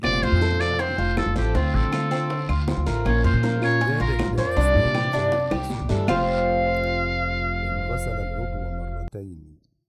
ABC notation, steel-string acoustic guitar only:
X:1
M:4/4
L:1/8
Q:1/4=158
K:F
V:1 name="Steel-string acoustic guitar"
[C,F,A,CF]2 [F,A,CF] [F,A,CF] z3 [F,A,CF] | [D,A,CF]2 [D,A,CF] [A,CF] z3 [A,CF] | [F,B,_DF]2 [F,B,DF] [B,DF] z3 [B,DF] | [C,E,G,DE]2 [E,G,DE] [E,G,DE] z3 [E,G,DE] |
[F,,C,F,A,CF]8- | [F,,C,F,A,CF]8 |]